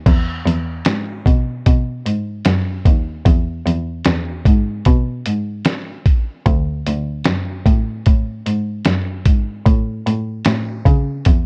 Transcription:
0.06 E2, kick, closed hi-hat, crash
0.46 E2, closed hi-hat
0.85 G#2, snare, closed hi-hat
1.26 B2, kick, closed hi-hat
1.66 B2, kick, closed hi-hat
2.05 G#2, closed hi-hat
2.45 F#2, snare, closed hi-hat
2.86 D#2, kick, closed hi-hat
3.26 E2, kick, closed hi-hat
3.66 E2, closed hi-hat
4.05 E2, snare, closed hi-hat
4.46 G#2, kick, closed hi-hat
4.85 B2, kick, closed hi-hat
5.26 G#2, closed hi-hat
5.65 snare, closed hi-hat
6.06 kick, closed hi-hat
6.46 D2, kick, closed hi-hat
6.86 D2, closed hi-hat
7.24 F#2, snare, closed hi-hat
7.65 A2, kick, closed hi-hat
8.06 A2, kick, closed hi-hat
8.46 G#2, closed hi-hat
8.85 F#2, snare, closed hi-hat
9.26 G#2, kick, closed hi-hat
9.66 A2, kick, closed hi-hat
10.06 A2, closed hi-hat
10.45 A2, snare, closed hi-hat
10.86 C#3, kick, closed hi-hat
11.25 E2, kick, closed hi-hat

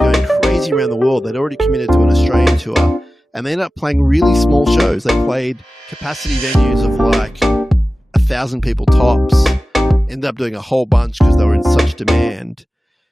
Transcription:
Already playing: downlifter
0.00 C2 C4 D#4 G4 D#5
0.14 cross-stick, snare
0.30 D5
0.43 A1 C4 D#4 G4 C5, cross-stick, snare
0.72 A4
1.01 G4
1.60 G1 A4
1.89 D2 C4 D4 F4
2.33 D2 C4 D4 F4
2.47 cross-stick, snare
2.76 D#2 C4 D4 F4, cross-stick, snare
3.93 D2
4.22 A#1 A#3 D4 F4
4.66 A#1 A#3 D4 F4
4.80 cross-stick, snare
5.09 A1 A#3 D4 F4, cross-stick, snare
5.38 reverse cymbal
6.26 G1
6.55 G1 A#3 D4 G4, kick, impact
6.99 G1 A#3 D4 G4
7.13 cross-stick, snare
7.42 A1 A#3 D4 G4, cross-stick, snare
7.71 kick
8.16 kick
8.59 G1
8.88 C2 C4 D#4 G4, kick
9.32 C2 C4 D#4 G4, kick
9.46 cross-stick, snare
9.75 A1 C4 D#4 G4, cross-stick, snare
9.90 kick
10.92 G1, kick
11.20 D2 C4 D4 F4, kick
11.65 D2 C4 D4 F4
11.79 cross-stick, snare
12.08 D#2 C4 D4 F4, cross-stick, snare

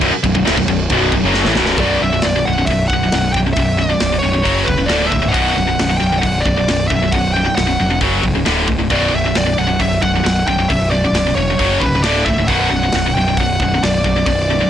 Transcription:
0.01 B0 B1 F#2, kick, crash
0.12 muted distorted electric guitar stroke, muted overdriven electric guitar stroke, muted picked electric bass stroke
0.23 B0 B1 F#2, kick, crash
0.35 B0 B1 F#2, kick
0.45 D1 D2 A2, snare, crash
0.57 B0 B1 F#2, kick
0.68 B0 B1 F#2, kick, crash
0.90 B0 B1 F#2 B2, kick, crash
1.12 B0 B1 F#2, kick, crash
1.24 F#1 F#2 C#3 F#3
1.34 snare
1.45 A1 A2 E3, snare
1.55 B0 B1 F#2 B2, snare
1.66 snare
1.76 B0 B1 B2 D5, kick, open hi-hat
1.80 F#2
2.02 B0 B1 F#2 E5
2.13 B1 F#2
2.22 B0 B1 F#2 D5, snare, open hi-hat
2.36 B1 F#2
2.45 B0 B1 F#2 F#5
2.58 B1 F#2
2.66 B0 B1 E5, kick, open hi-hat
2.71 F#2
2.88 B0 F#5, kick
2.93 B1 F#2
3.03 B1 F#2
3.12 B0 B1 F#2, snare, open hi-hat
3.33 B0 F#2 G5, kick
3.37 B1
3.46 B1 F#2
3.53 B1 E5, kick, open hi-hat
3.57 B0 F#2
3.77 B1 F#2 D5
3.89 B1 F#2
4.00 B0 B1 F#2, snare, open hi-hat
4.13 B1 F#2
4.19 F#2 C#5
4.23 B0 B1
4.33 B1 F#2
4.43 F#1 F#2 C#3 F#3, kick, open hi-hat
4.64 E1 F#2 C#3 B4, kick
4.78 F#2 C#3
4.86 D1 D2 A2 D3 D5, snare, open hi-hat
5.07 E5
5.12 C#1 D2 A2, kick
5.22 D2 A2
5.29 B1 F#5
5.33 B0 F#2 B2, kick, open hi-hat
5.50 F#5
5.56 B0 B1 F#2
5.67 B1 F#2
5.79 B0 B1 F#2, snare, open hi-hat
5.90 B1 F#2
5.97 F#2 G5
6.02 B0 B1
6.13 B1 F#2
6.19 B1 F#2 F#5
6.23 B0, kick, open hi-hat
6.40 D5
6.46 B0 B1 F#2, kick
6.57 B1 F#2
6.68 B0 B1 F#2, snare, open hi-hat
6.88 B0 B1 F#2 E5, kick
7.02 B1 F#2
7.12 B0 B1 F#2 F#5, kick, open hi-hat
7.33 B1 F#2 G5
7.45 B1 F#2
7.55 B0 B1 F#2 F#5, snare, open hi-hat
7.67 B1 F#2
7.80 F1 B1 F#2
7.90 B1 F#2
8.01 F#1 F#2 C#3 F#3, kick, open hi-hat
8.22 C#1 F#2 C#3, kick
8.35 F#2 C#3
8.45 D1 D2 A2 D3, snare, open hi-hat
8.67 C#1 D2 A2, kick
8.79 D2 A2
8.90 B0 B1 F#2 B2 D5, kick, open hi-hat
9.13 B0 B1 F#2 E5
9.26 B1 F#2
9.35 B0 B1 F#2 D5, snare, open hi-hat
9.46 B1 F#2
9.58 B0 B1 F#2 F#5
9.67 B1 F#2
9.80 B0 B1 F#2 E5, kick, open hi-hat
10.02 B0 B1 F#2 F#5, kick
10.16 B1 F#2
10.24 B0 B1 F#2, snare, open hi-hat
10.47 B0 B1 F#2 G5, kick
10.59 B1 F#2
10.68 B0 B1 F#2 E5, kick, open hi-hat
10.91 B1 F#2 D5
11.04 B1 F#2
11.13 B0 B1 F#2, snare, open hi-hat
11.26 B1 F#2
11.35 E1 B1 F#2 C#5
11.50 B1 F#2
11.59 F#1 F#2 C#3 F#3, kick, open hi-hat
11.80 C#1 F#2 C#3 B4, kick
11.95 F#2 C#3
12.02 D1 D2 A2 D3 D5, snare, open hi-hat
12.25 C#1 D2 A2 E5, kick
12.38 D2 A2
12.47 B0 B1 F#2 B2 F#5, kick, open hi-hat
12.70 B0 B1 F#2 F#5
12.83 B1 F#2
12.92 B0 B1 F#2, snare, open hi-hat
13.06 B1 F#2
13.15 B0 B1 F#2 G5
13.28 B1 F#2
13.37 B0 B1 F#2 F#5, kick, open hi-hat
13.60 B0 B1 F#2, kick
13.74 B1 F#2
13.83 B0 B1 F#2 D5, snare, open hi-hat
14.04 B0 B1 F#2, kick
14.16 B1 F#2
14.26 B0 B1 F#2 D5, kick, open hi-hat
14.50 B1 F#2
14.61 B1 F#2

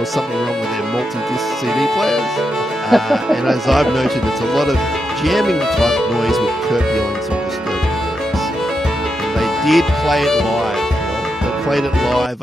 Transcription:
Already playing: A2 E3 C#4 E4 C#5
0.11 A2 E3 C#4 E4 A4
0.29 A2 E3 C#4 E4 B4
0.46 E3 C#4 E4 C#5
0.62 A2 E3 C#4 E4 A4
0.80 E3 C#4 E4 G#4
0.98 A2 E3 C#4 E4 A4
1.14 A2 E3 C#4 E4 A4
1.33 A2 E3 C#4 E4
1.49 E3 C#4 E4 G#4
1.65 A2 D3 A3 F#4 A4
1.85 D3 A3 F#4
2.00 A2 D3 A3 F#4 D5
2.17 A2 D3 A3 F#4 A4
2.36 A2 D3 A3 F#4 B4
2.52 D3 A3 F#4 A4
2.69 A2 E3 C#4 E4 A4
2.87 E3 C#4 E4
3.04 A2 E3 C#4 E4
3.20 A2 E3 C#4 E4
3.38 A2 E3 C#4 E4
3.54 E3 C#4 E4 G#4
3.72 A2 E3 C#4 E4 A4, bodhran
3.81 B4, bodhran
3.89 E3 C#4 E4, bodhran
3.96 A4
4.06 A2 E3 C#4 E4 C#5, bodhran
4.22 A2 E3 C#4 E4 A4, bodhran
4.40 A2 E3 C#4 E4 B4
4.57 E3 C#4 E4 C#5, bodhran
4.65 bodhran
4.74 A2 E3 C#4 E4 A4, bodhran
4.83 bodhran
4.92 E3 C#4 E4 G#4, bodhran
5.09 A2 E3 C#4 E4 A4, bodhran
5.26 A2 E3 C#4 E4 B4, bodhran
5.44 A2 E3 C#4 E4 C#5
5.60 E3 C#4 E4 E5, bodhran
5.70 bodhran
5.76 A2 D3 A3 F#4 D5, bodhran
5.87 bodhran
5.95 D3 A3 F#4 B4, bodhran
6.12 A2 D3 A3 F#4 A4, bodhran
6.28 A2 D3 A3 F#4 B4, bodhran
6.46 A2 D3 A3 F#4 A4
6.62 D3 A3 F#4 A4, bodhran
6.79 A2 F#3 C#4 F#4 C#5, bodhran
6.90 bodhran
6.98 F#3 C#4 F#4, bodhran
7.14 A2 F#3 C#4 F#4, bodhran
7.30 A2 F#3 C#4 F#4, bodhran
7.49 A2 F#3 C#4 F#4
7.66 F#3 C#4 F#4 G#4, bodhran
7.75 bodhran
7.82 A2 E3 C#4 E4 A4, bodhran
7.92 bodhran
8.01 E3 C#4 E4, bodhran
8.17 A2 E3 C#4 E4 C#5, bodhran
8.33 A2 E3 C#4 E4 A4, bodhran
8.51 A2 E3 C#4 E4 B4
8.69 E3 C#4 E4 C#5, bodhran
8.77 bodhran
8.84 A2 E3 C#4 E4 A4, bodhran
8.94 bodhran
9.03 E3 C#4 E4 G#4, bodhran
9.20 A2 E3 C#4 E4 A4, bodhran
9.36 A2 E3 C#4 E4 A4, bodhran
9.55 A2 E3 C#4 E4
9.71 C#4 E4 G#4, bodhran
9.75 E3
9.80 bodhran
9.88 A2 D3 A3 F#4 A4, bodhran
9.98 bodhran
10.06 D3 A3 F#4, bodhran
10.22 A2 D3 A3 F#4 D5, bodhran
10.39 A2 D3 A3 F#4 A4, bodhran
10.57 A2 D3 A3 F#4 B4
10.74 D3 A3 F#4 A4, bodhran
10.82 bodhran
10.91 A2 E3 C#4 E4 A4, bodhran
10.99 bodhran
11.08 E3 C#4 E4, bodhran
11.25 A2 E3 C#4 E4, bodhran
11.41 A2 E3 C#4 E4, bodhran
11.61 A2 E3 C#4 E4
11.77 E3 C#4 E4, bodhran
11.85 bodhran
11.93 A2 F#3 C#4 F#4 A4, bodhran
12.11 F#3 C#4 F#4 B4, bodhran

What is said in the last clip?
was something wrong with their multi disc CD players. Uh, and as I've noted, it's a lot of jamming type noise with Kurt yelling some disturbing lyrics. And they did play it live. Well, they played it live,